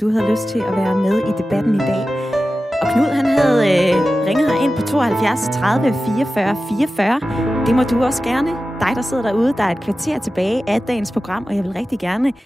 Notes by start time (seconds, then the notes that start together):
0.19 A2 C5
0.60 B4
0.72 A4
0.85 B4
1.11 C5
1.23 E3
1.50 D3
1.79 C3 E5
2.07 C5
2.33 D5
2.72 E5
2.83 A2 F5
3.25 E5
3.37 D3 D5
3.78 C5
3.90 D#3 B4
4.06 C#5
4.35 D#5
4.48 E3 B4
4.77 G#2
5.10 A2 A4
5.42 B2
5.76 C3
6.46 E3
7.22 A1
7.30 E2
7.38 E3
7.46 A3
7.55 C4
7.64 E4